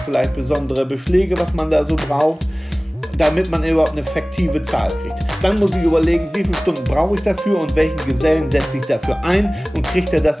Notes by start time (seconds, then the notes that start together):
Already playing: D#5
0.14 C5, closed hi-hat
0.24 C2, kick, closed hi-hat
0.55 cross-stick, closed hi-hat
0.76 closed hi-hat
1.07 C2, kick, closed hi-hat
1.17 C2
1.38 D#2, cross-stick, clap, closed hi-hat
1.48 C2, kick
1.58 closed hi-hat
1.89 C2, kick, closed hi-hat
2.00 C3, clap
2.20 cross-stick, closed hi-hat
2.41 C2, kick, closed hi-hat
2.62 C#2
2.72 C2, kick, closed hi-hat
2.93 C3
3.03 C2, cross-stick, closed hi-hat
3.14 C2, kick
3.24 clap, closed hi-hat
3.45 A#1, closed hi-hat
3.55 C2, kick, closed hi-hat
3.86 cross-stick, closed hi-hat
4.07 C#5, closed hi-hat
4.38 C2, kick, closed hi-hat
4.48 C2 C#5
4.69 cross-stick, clap, closed hi-hat
4.79 C2, kick
4.90 A#4, closed hi-hat
5.10 F5
5.21 C2, kick, closed hi-hat
5.31 G2, clap
5.41 C2, kick
5.52 cross-stick, closed hi-hat
5.57 closed hi-hat
5.62 C3, closed hi-hat
5.67 closed hi-hat
5.72 C2 F5, kick, closed hi-hat, crash
6.03 C2, kick, closed hi-hat
6.14 D#5
6.34 cross-stick, closed hi-hat
6.45 C2, kick
6.55 D#5, clap, closed hi-hat
6.76 C5, closed hi-hat
6.86 C2, kick, closed hi-hat
7.17 cross-stick, closed hi-hat
7.38 C5, closed hi-hat
7.69 C2, kick, closed hi-hat
7.79 C2 C5
8.00 D#2, cross-stick, clap, closed hi-hat
8.10 C2, kick
8.20 G4, closed hi-hat
8.41 A#4
8.52 C2, kick, closed hi-hat
8.62 C3 C5, clap
8.83 cross-stick, closed hi-hat
9.03 C2 G5, kick, closed hi-hat
9.24 C#2
9.34 C2, kick, closed hi-hat
9.45 F5
9.55 C3
9.65 C2, cross-stick, closed hi-hat
9.76 C2, kick
9.86 F5, clap, closed hi-hat
10.07 A#1 C#5, closed hi-hat
10.17 C2, kick, closed hi-hat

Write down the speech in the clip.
vielleicht besondere Beschläge, was man da so braucht, damit man überhaupt eine effektive Zahl kriegt. Dann muss ich überlegen, wie viele Stunden brauche ich dafür und welchen Gesellen setze ich dafür ein und kriegt er das